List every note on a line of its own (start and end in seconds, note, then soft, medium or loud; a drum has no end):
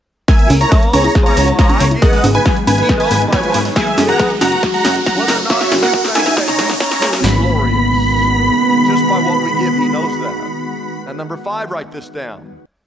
0.28 2.01 C#3 medium
0.28 0.33 G#3 medium
0.28 5.46 G#3 medium
0.28 3.73 B3 medium
0.28 2.01 E4 medium
0.28 0.85 A#4 loud
0.28 0.48 E5 medium
0.28 0.48 G#5 medium
0.28 0.48 G#5 loud
0.28 kick loud
0.28 snare soft
0.28 closed hi-hat medium
0.28 riser medium
0.39 0.44 B3 medium
0.39 closed hi-hat soft
0.50 0.65 C#2 loud
0.50 0.57 C#4 loud
0.50 open hi-hat loud
0.50 high conga medium
0.61 0.65 E4 medium
0.61 0.81 C#5 medium
0.61 0.81 A#5 medium
0.61 closed hi-hat soft
0.72 0.78 G#3 medium
0.72 kick loud
0.72 snare soft
0.72 closed hi-hat medium
0.83 0.89 B3 medium
0.83 closed hi-hat soft
0.93 1.09 C#2 medium
0.93 0.98 C#4 medium
0.93 1.35 G#4 medium
0.93 1.13 C#5 medium
0.93 1.13 A#5 medium
0.93 1.14 A#5 medium
0.93 open hi-hat medium
0.93 high conga medium
1.04 1.07 E4 medium
1.04 closed hi-hat soft
1.15 1.20 G#3 medium
1.15 kick loud
1.15 snare soft
1.15 closed hi-hat medium
1.26 1.31 B3 medium
1.26 1.46 C#5 medium
1.26 1.46 A#5 medium
1.26 closed hi-hat soft
1.37 1.52 C#2 loud
1.37 1.44 C#4 loud
1.37 open hi-hat loud
1.48 1.52 E4 medium
1.48 closed hi-hat soft
1.59 1.65 G#3 medium
1.59 1.85 C#5 medium
1.59 1.85 A#5 loud
1.59 1.85 A#5 medium
1.59 kick loud
1.59 snare medium
1.59 closed hi-hat medium
1.70 1.76 B3 medium
1.70 closed hi-hat soft
1.70 high conga medium
1.80 1.96 C#2 medium
1.80 1.85 C#4 medium
1.80 open hi-hat loud
1.91 1.94 E4 medium
1.91 closed hi-hat soft
2.02 3.74 D#3 medium
2.02 2.07 F#3 medium
2.02 3.74 F#4 medium
2.02 2.59 G#4 loud
2.02 2.22 D#5 medium
2.02 2.22 F#5 medium
2.02 kick loud
2.02 snare medium
2.02 closed hi-hat medium
2.13 2.17 G#3 medium
2.13 closed hi-hat soft
2.24 2.39 G#1 loud
2.24 2.30 B3 medium
2.24 open hi-hat loud
2.24 high conga medium
2.35 2.39 D#4 medium
2.35 2.55 B4 medium
2.35 2.55 G#5 medium
2.35 closed hi-hat soft
2.46 2.52 F#3 loud
2.46 kick loud
2.46 snare medium
2.46 closed hi-hat medium
2.56 2.63 G#3 medium
2.56 closed hi-hat soft
2.67 2.83 G#1 medium
2.67 2.72 B3 medium
2.67 2.87 B4 medium
2.67 3.24 B4 loud
2.67 2.87 G#5 medium
2.67 open hi-hat loud
2.67 high conga medium
2.78 2.81 D#4 medium
2.78 closed hi-hat soft
2.89 2.94 F#3 medium
2.89 kick loud
2.89 snare medium
2.89 closed hi-hat medium
3.00 3.04 G#3 medium
3.00 3.20 B4 medium
3.00 3.20 G#5 medium
3.00 3.20 G#5 loud
3.00 closed hi-hat soft
3.11 3.26 G#1 loud
3.11 3.17 B3 loud
3.11 open hi-hat loud
3.22 3.26 D#4 medium
3.22 closed hi-hat soft
3.32 3.39 F#3 medium
3.32 3.59 B4 medium
3.32 3.74 C#5 medium
3.32 3.59 G#5 medium
3.32 kick loud
3.32 snare medium
3.32 closed hi-hat medium
3.43 3.50 G#3 medium
3.43 closed hi-hat soft
3.54 3.70 G#1 medium
3.54 3.59 B3 medium
3.54 open hi-hat loud
3.65 3.68 D#4 medium
3.65 open hi-hat medium
3.76 7.20 C#3 medium
3.76 5.48 F#3 medium
3.76 3.80 F#3 medium
3.76 5.48 F#4 medium
3.76 4.33 G#4 loud
3.76 3.96 E5 medium
3.76 3.96 G#5 loud
3.76 kick loud
3.76 snare medium
3.76 closed hi-hat medium
3.87 3.91 G#3 medium
3.87 closed hi-hat soft
3.98 4.13 F#1 loud
3.98 4.04 C#4 loud
3.98 snare medium
3.98 open hi-hat loud
3.98 high conga medium
4.09 4.13 F#4 medium
4.09 4.29 F#5 medium
4.09 4.29 A#5 medium
4.09 closed hi-hat soft
4.19 4.26 F#3 loud
4.19 kick loud
4.19 snare medium
4.19 closed hi-hat medium
4.30 4.37 G#3 medium
4.30 closed hi-hat soft
4.41 4.57 F#1 medium
4.41 4.46 C#4 medium
4.41 4.83 F#4 medium
4.41 4.61 F#5 medium
4.41 4.61 A#5 loud
4.41 snare medium
4.41 open hi-hat loud
4.41 high conga medium
4.52 4.55 F#4 medium
4.52 closed hi-hat soft
4.63 4.67 F#3 medium
4.63 kick loud
4.63 snare medium
4.63 closed hi-hat medium
4.74 4.78 G#3 medium
4.74 4.94 F#5 medium
4.74 4.94 A#5 medium
4.74 closed hi-hat soft
4.85 5.00 F#1 loud
4.85 4.91 C#4 loud
4.85 snare medium
4.85 open hi-hat loud
4.96 5.00 F#4 medium
4.96 closed hi-hat soft
5.06 5.13 F#3 loud
5.06 5.33 F#5 medium
5.06 5.33 A#5 loud
5.06 kick loud
5.06 snare medium
5.06 closed hi-hat medium
5.17 5.24 G#3 medium
5.17 closed hi-hat soft
5.17 high conga medium
5.28 5.43 F#1 medium
5.28 5.33 C#4 medium
5.28 snare medium
5.28 open hi-hat loud
5.39 5.42 F#4 medium
5.39 closed hi-hat soft
5.50 7.22 E3 medium
5.50 5.54 A#3 medium
5.50 7.22 A#3 medium
5.50 6.07 F#4 loud
5.50 5.70 C#5 medium
5.50 5.70 E5 loud
5.50 kick loud
5.50 snare medium
5.50 closed hi-hat medium
5.61 5.65 C#4 medium
5.61 snare medium
5.61 closed hi-hat soft
5.72 5.87 A#1 loud
5.72 5.78 E4 medium
5.72 snare loud
5.72 open hi-hat loud
5.72 high conga medium
5.82 6.03 A#4 medium
5.82 5.87 A#4 medium
5.82 6.03 F#5 medium
5.82 snare medium
5.82 closed hi-hat soft
5.93 6.00 A#3 loud
5.93 kick loud
5.93 snare loud
5.93 closed hi-hat medium
6.04 6.11 C#4 medium
6.04 snare medium
6.04 closed hi-hat soft
6.15 6.30 A#1 medium
6.15 6.72 D#4 loud
6.15 6.20 E4 medium
6.15 6.35 E5 medium
6.15 6.35 G#5 medium
6.15 6.35 G#5 loud
6.15 snare loud
6.15 open hi-hat loud
6.15 high conga medium
6.26 6.29 A#4 medium
6.26 snare medium
6.26 closed hi-hat soft
6.37 6.41 A#3 medium
6.37 kick loud
6.37 snare loud
6.37 closed hi-hat medium
6.48 6.52 C#4 medium
6.48 6.68 C#5 medium
6.48 6.68 A#5 loud
6.48 6.68 A#5 medium
6.48 snare medium
6.48 closed hi-hat soft
6.59 6.74 A#1 loud
6.59 6.61 A#3 loud
6.59 snare loud
6.59 open hi-hat loud
6.70 6.74 A#5 medium
6.70 snare loud
6.70 closed hi-hat soft
6.80 7.22 C#4 medium
6.80 6.83 E4 medium
6.80 7.07 C#5 medium
6.80 7.07 A#5 loud
6.80 kick loud
6.80 snare loud
6.80 closed hi-hat medium
6.91 6.96 E4 loud
6.91 snare loud
6.91 closed hi-hat soft
7.02 7.17 A#2 medium
7.02 7.06 C#5 loud
7.02 snare loud
7.02 open hi-hat loud
7.13 7.20 C#4 loud
7.13 snare loud
7.13 open hi-hat medium
7.24 8.50 G#1 medium
7.24 11.02 D#3 medium
7.24 7.44 F#3 medium
7.24 11.02 G#3 medium
7.24 11.02 B3 medium
7.24 11.02 B3 loud
7.24 11.02 F#4 medium
7.24 11.02 B5 loud
7.24 snare loud